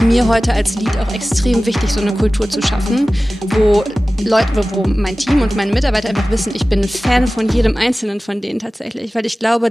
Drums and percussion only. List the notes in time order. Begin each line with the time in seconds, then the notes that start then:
0.21 open hi-hat
0.33 closed hi-hat
0.43 kick, closed hi-hat
0.55 open hi-hat
0.65 open hi-hat
0.77 closed hi-hat
0.87 kick, clap, closed hi-hat
1.10 open hi-hat
1.21 closed hi-hat
1.32 kick, closed hi-hat
1.54 open hi-hat
1.65 closed hi-hat
1.76 kick, clap, closed hi-hat
1.98 open hi-hat
2.09 closed hi-hat
2.20 kick, closed hi-hat
2.42 open hi-hat
2.53 closed hi-hat
2.64 kick, clap, open hi-hat
2.86 open hi-hat
2.97 closed hi-hat
3.08 kick, closed hi-hat
3.30 open hi-hat
3.41 closed hi-hat
3.52 kick, clap, closed hi-hat
3.74 open hi-hat
3.86 closed hi-hat
3.96 kick, closed hi-hat
4.08 open hi-hat
4.18 open hi-hat
4.30 closed hi-hat
4.40 kick, clap, closed hi-hat
4.62 open hi-hat
4.74 closed hi-hat
4.84 kick, closed hi-hat
5.07 open hi-hat
5.18 closed hi-hat
5.29 kick, clap, closed hi-hat
5.51 open hi-hat
5.62 closed hi-hat
5.73 kick, closed hi-hat
5.95 open hi-hat
6.06 closed hi-hat
6.17 kick, clap, open hi-hat
6.39 open hi-hat
6.50 closed hi-hat
6.61 kick, closed hi-hat
6.83 open hi-hat
6.95 closed hi-hat
7.05 kick, clap, closed hi-hat
7.27 open hi-hat
7.39 closed hi-hat
7.49 kick, snare